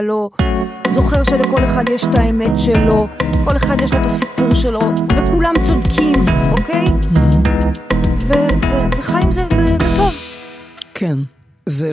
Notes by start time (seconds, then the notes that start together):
0.39 F#3 A3 C#4 F#4, kick
0.85 F#3 A3 C#4 F#4, cross-stick
0.98 kick
1.14 kick
1.27 F#3 A3 C#4 F#4, cross-stick
1.44 cross-stick
1.57 E3 G#3 B3 E4, kick
1.87 cross-stick
2.02 E3 G#3 B3 E4
2.16 kick
2.45 C#2 E3 G#3 B3 D#4
2.74 C#2 E3 G#3 B3 D#4, kick, shaker
2.90 shaker
3.20 C#2 E3 G#3 B3 D#4, cross-stick, shaker
3.33 kick, shaker
3.49 kick, shaker
3.63 C#2 E3 G#3 B3 D#4, cross-stick
3.79 cross-stick, shaker
3.92 E3 G#3 B3 E4, kick, shaker
4.08 shaker
4.22 cross-stick
4.37 E3 G#3 B3 E4, shaker
4.51 kick, shaker
4.67 shaker
4.80 E3 G#3 B3 E4, shaker
4.97 shaker
5.10 F#1 F#3 A3 C#4 F#4, kick, shaker
5.26 shaker
5.55 A1 F#3 A3 C#4 F#4, cross-stick, shaker
5.69 kick, shaker
5.85 kick, shaker
5.98 F#3 A3 C#4 F#4, cross-stick
6.14 F#1, cross-stick, shaker
6.27 E1 E3 G#3 B3 E4, kick, shaker
6.43 shaker
6.57 cross-stick
6.73 E3 G#3 B3 E4, shaker
6.86 G#1, kick, shaker
7.02 shaker
7.15 C#2 E3 G#3 B3 D#4, shaker
7.32 shaker
7.45 E3 G#3 B3 D#4, kick, shaker
7.61 shaker
7.75 shaker
7.90 E1 E3 G#3 B3 D#4, cross-stick, shaker
8.04 kick, shaker
8.20 shaker
8.33 E3 G#3 B3 D#4, cross-stick, shaker
8.49 G#1, cross-stick, shaker
8.62 E1 E3 G#3 B3 E4, kick, shaker
8.79 shaker
8.92 cross-stick, shaker
9.08 E3 G#3 B3 E4, shaker
9.21 E1, kick, high tom, shaker
9.38 shaker
9.51 G#1 E3 G#3 B3 E4, mid tom, shaker
9.67 floor tom, shaker
9.80 E1 E3 G#3 B3 E4, kick, crash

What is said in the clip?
לו, זוכר שלכל אחד יש את האמת שלו, כל אחד יש לו את הסיפור שלו, וכולם צודקים, מהמם. אוקיי? ו- וחי עם זה ב- בטוב. כן. זה